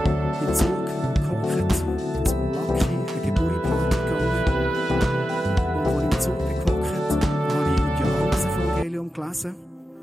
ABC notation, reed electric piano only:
X:1
M:4/4
L:1/16
Q:"Swing 16ths" 1/4=109
K:Dmix
V:1 name="Reed electric piano"
z12 [B,E] [CF]2 [EA]- | [EA] z12 z3 | z6 g2 f2 e2 c4 | z16 |]
V:2 name="Reed electric piano"
[D,F,A,CF]2 z [D,F,A,CE]4- [D,F,A,CE] z2 [D,F,A,CF]4 z2 | [E,G,B,CG]2 z [E,G,B,CG]4- [E,G,B,CG] z2 [E,G,B,CGA]4 z2 | [E,G,B,CG]2 z [E,G,B,CG]4- [E,G,B,CG] z2 [E,G,B,CG]4 z2 | [D,F,A,CF]2 z [D,F,A,CD]4- [D,F,A,CD] z2 [D,F,A,CF]4 z2 |]